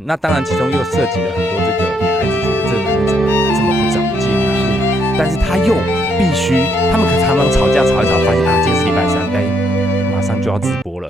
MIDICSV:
0, 0, Header, 1, 5, 480
1, 0, Start_track
1, 0, Key_signature, -1, "major"
1, 0, Tempo, 431034
1, 315, Time_signature, 6, 3, 24, 8
1, 12050, End_track
2, 0, Start_track
2, 0, Title_t, "Violin"
2, 0, Program_c, 0, 40
2, 313, Note_on_c, 0, 74, 55
2, 402, Note_off_c, 0, 74, 0
2, 561, Note_on_c, 0, 72, 40
2, 650, Note_off_c, 0, 72, 0
2, 799, Note_on_c, 0, 79, 47
2, 889, Note_off_c, 0, 79, 0
2, 1035, Note_on_c, 0, 77, 48
2, 1277, Note_on_c, 0, 74, 49
2, 1294, Note_off_c, 0, 77, 0
2, 1499, Note_off_c, 0, 74, 0
2, 1505, Note_on_c, 0, 76, 51
2, 1746, Note_on_c, 0, 77, 58
2, 1762, Note_off_c, 0, 76, 0
2, 1983, Note_off_c, 0, 77, 0
2, 1989, Note_on_c, 0, 76, 59
2, 2078, Note_off_c, 0, 76, 0
2, 2226, Note_on_c, 0, 77, 56
2, 2469, Note_on_c, 0, 76, 63
2, 2486, Note_off_c, 0, 77, 0
2, 3166, Note_off_c, 0, 76, 0
2, 3173, Note_on_c, 0, 77, 68
2, 3262, Note_off_c, 0, 77, 0
2, 3419, Note_on_c, 0, 76, 51
2, 3509, Note_off_c, 0, 76, 0
2, 3656, Note_on_c, 0, 82, 62
2, 3893, Note_on_c, 0, 81, 60
2, 3909, Note_off_c, 0, 82, 0
2, 4132, Note_on_c, 0, 79, 61
2, 4148, Note_off_c, 0, 81, 0
2, 4377, Note_on_c, 0, 77, 55
2, 4394, Note_off_c, 0, 79, 0
2, 4613, Note_off_c, 0, 77, 0
2, 4619, Note_on_c, 0, 76, 65
2, 5334, Note_off_c, 0, 76, 0
2, 5347, Note_on_c, 0, 77, 54
2, 5483, Note_on_c, 0, 79, 46
2, 5500, Note_off_c, 0, 77, 0
2, 5576, Note_off_c, 0, 79, 0
2, 5583, Note_on_c, 0, 81, 50
2, 5704, Note_off_c, 0, 81, 0
2, 5725, Note_on_c, 0, 79, 49
2, 5771, Note_off_c, 0, 79, 0
2, 5837, Note_on_c, 0, 77, 42
2, 5884, Note_off_c, 0, 77, 0
2, 5964, Note_on_c, 0, 76, 48
2, 6078, Note_on_c, 0, 74, 62
2, 6095, Note_off_c, 0, 76, 0
2, 6315, Note_on_c, 0, 72, 48
2, 6332, Note_off_c, 0, 74, 0
2, 6549, Note_on_c, 0, 79, 57
2, 6566, Note_off_c, 0, 72, 0
2, 6793, Note_on_c, 0, 77, 51
2, 6810, Note_off_c, 0, 79, 0
2, 7022, Note_off_c, 0, 77, 0
2, 7029, Note_on_c, 0, 74, 52
2, 7118, Note_off_c, 0, 74, 0
2, 7265, Note_on_c, 0, 76, 64
2, 7495, Note_on_c, 0, 77, 73
2, 7512, Note_off_c, 0, 76, 0
2, 7737, Note_off_c, 0, 77, 0
2, 7743, Note_on_c, 0, 76, 61
2, 7974, Note_on_c, 0, 77, 67
2, 7991, Note_off_c, 0, 76, 0
2, 8208, Note_off_c, 0, 77, 0
2, 8214, Note_on_c, 0, 76, 65
2, 8918, Note_off_c, 0, 76, 0
2, 8928, Note_on_c, 0, 76, 76
2, 9165, Note_off_c, 0, 76, 0
2, 9172, Note_on_c, 0, 74, 63
2, 9261, Note_off_c, 0, 74, 0
2, 9408, Note_on_c, 0, 81, 66
2, 9647, Note_on_c, 0, 79, 58
2, 9663, Note_off_c, 0, 81, 0
2, 9888, Note_on_c, 0, 77, 60
2, 9905, Note_off_c, 0, 79, 0
2, 10124, Note_on_c, 0, 76, 54
2, 10141, Note_off_c, 0, 77, 0
2, 10366, Note_off_c, 0, 76, 0
2, 10373, Note_on_c, 0, 74, 47
2, 11569, Note_off_c, 0, 74, 0
2, 12050, End_track
3, 0, Start_track
3, 0, Title_t, "Viola"
3, 0, Program_c, 1, 41
3, 316, Note_on_c, 1, 69, 34
3, 552, Note_off_c, 1, 69, 0
3, 561, Note_on_c, 1, 69, 35
3, 790, Note_off_c, 1, 69, 0
3, 797, Note_on_c, 1, 69, 35
3, 1031, Note_off_c, 1, 69, 0
3, 1042, Note_on_c, 1, 70, 36
3, 1273, Note_off_c, 1, 70, 0
3, 1283, Note_on_c, 1, 70, 34
3, 1508, Note_off_c, 1, 70, 0
3, 1515, Note_on_c, 1, 70, 36
3, 1747, Note_off_c, 1, 70, 0
3, 1754, Note_on_c, 1, 69, 31
3, 1987, Note_off_c, 1, 69, 0
3, 1996, Note_on_c, 1, 69, 39
3, 2228, Note_off_c, 1, 69, 0
3, 2239, Note_on_c, 1, 69, 37
3, 2468, Note_off_c, 1, 69, 0
3, 2478, Note_on_c, 1, 67, 37
3, 2706, Note_off_c, 1, 67, 0
3, 2711, Note_on_c, 1, 67, 38
3, 2936, Note_off_c, 1, 67, 0
3, 2943, Note_on_c, 1, 67, 36
3, 3171, Note_off_c, 1, 67, 0
3, 3178, Note_on_c, 1, 67, 42
3, 3891, Note_on_c, 1, 65, 47
3, 3908, Note_off_c, 1, 67, 0
3, 4610, Note_off_c, 1, 65, 0
3, 4617, Note_on_c, 1, 67, 38
3, 5823, Note_off_c, 1, 67, 0
3, 6070, Note_on_c, 1, 69, 35
3, 6791, Note_on_c, 1, 70, 44
3, 6808, Note_off_c, 1, 69, 0
3, 7500, Note_off_c, 1, 70, 0
3, 7506, Note_on_c, 1, 69, 39
3, 8220, Note_on_c, 1, 67, 51
3, 8237, Note_off_c, 1, 69, 0
3, 8930, Note_off_c, 1, 67, 0
3, 8937, Note_on_c, 1, 67, 47
3, 9647, Note_on_c, 1, 62, 47
3, 9663, Note_off_c, 1, 67, 0
3, 10364, Note_off_c, 1, 62, 0
3, 10371, Note_on_c, 1, 59, 30
3, 11585, Note_off_c, 1, 59, 0
3, 11839, Note_on_c, 1, 60, 30
3, 12050, Note_off_c, 1, 60, 0
3, 12050, End_track
4, 0, Start_track
4, 0, Title_t, "Violin"
4, 0, Program_c, 2, 40
4, 325, Note_on_c, 2, 69, 44
4, 1037, Note_on_c, 2, 70, 46
4, 1054, Note_off_c, 2, 69, 0
4, 1749, Note_on_c, 2, 69, 46
4, 1766, Note_off_c, 2, 70, 0
4, 2468, Note_on_c, 2, 67, 49
4, 2485, Note_off_c, 2, 69, 0
4, 2710, Note_on_c, 2, 69, 45
4, 2727, Note_off_c, 2, 67, 0
4, 2945, Note_on_c, 2, 70, 49
4, 2961, Note_off_c, 2, 69, 0
4, 3177, Note_on_c, 2, 69, 52
4, 3193, Note_off_c, 2, 70, 0
4, 3876, Note_off_c, 2, 69, 0
4, 3883, Note_on_c, 2, 65, 51
4, 4615, Note_on_c, 2, 67, 45
4, 4632, Note_off_c, 2, 65, 0
4, 5709, Note_off_c, 2, 67, 0
4, 6075, Note_on_c, 2, 69, 41
4, 6750, Note_off_c, 2, 69, 0
4, 6788, Note_on_c, 2, 70, 48
4, 7507, Note_on_c, 2, 69, 50
4, 7524, Note_off_c, 2, 70, 0
4, 8216, Note_on_c, 2, 72, 61
4, 8233, Note_off_c, 2, 69, 0
4, 8931, Note_off_c, 2, 72, 0
4, 8938, Note_on_c, 2, 71, 56
4, 9635, Note_off_c, 2, 71, 0
4, 9654, Note_on_c, 2, 69, 50
4, 10362, Note_off_c, 2, 69, 0
4, 10367, Note_on_c, 2, 71, 36
4, 11446, Note_off_c, 2, 71, 0
4, 11836, Note_on_c, 2, 67, 33
4, 12050, Note_off_c, 2, 67, 0
4, 12050, End_track
5, 0, Start_track
5, 0, Title_t, "Cello"
5, 0, Program_c, 3, 42
5, 323, Note_on_c, 3, 41, 44
5, 412, Note_off_c, 3, 41, 0
5, 561, Note_on_c, 3, 41, 36
5, 650, Note_off_c, 3, 41, 0
5, 801, Note_on_c, 3, 41, 37
5, 890, Note_off_c, 3, 41, 0
5, 1035, Note_on_c, 3, 41, 39
5, 1124, Note_off_c, 3, 41, 0
5, 1276, Note_on_c, 3, 41, 40
5, 1365, Note_off_c, 3, 41, 0
5, 1514, Note_on_c, 3, 41, 40
5, 1603, Note_off_c, 3, 41, 0
5, 1759, Note_on_c, 3, 41, 45
5, 1848, Note_off_c, 3, 41, 0
5, 1995, Note_on_c, 3, 41, 37
5, 2084, Note_off_c, 3, 41, 0
5, 2233, Note_on_c, 3, 41, 41
5, 2322, Note_off_c, 3, 41, 0
5, 2473, Note_on_c, 3, 36, 48
5, 2562, Note_off_c, 3, 36, 0
5, 2709, Note_on_c, 3, 36, 47
5, 2798, Note_off_c, 3, 36, 0
5, 2946, Note_on_c, 3, 36, 40
5, 3035, Note_off_c, 3, 36, 0
5, 3179, Note_on_c, 3, 37, 52
5, 3889, Note_on_c, 3, 38, 48
5, 3906, Note_off_c, 3, 37, 0
5, 4612, Note_off_c, 3, 38, 0
5, 4619, Note_on_c, 3, 36, 48
5, 5824, Note_off_c, 3, 36, 0
5, 6070, Note_on_c, 3, 41, 43
5, 6747, Note_off_c, 3, 41, 0
5, 6792, Note_on_c, 3, 41, 42
5, 7495, Note_off_c, 3, 41, 0
5, 7508, Note_on_c, 3, 41, 56
5, 8207, Note_off_c, 3, 41, 0
5, 8223, Note_on_c, 3, 36, 49
5, 8941, Note_on_c, 3, 40, 55
5, 8958, Note_off_c, 3, 36, 0
5, 9649, Note_on_c, 3, 41, 48
5, 9665, Note_off_c, 3, 40, 0
5, 10374, Note_off_c, 3, 41, 0
5, 10379, Note_on_c, 3, 43, 42
5, 11589, Note_off_c, 3, 43, 0
5, 11837, Note_on_c, 3, 48, 47
5, 12050, Note_off_c, 3, 48, 0
5, 12050, End_track
0, 0, End_of_file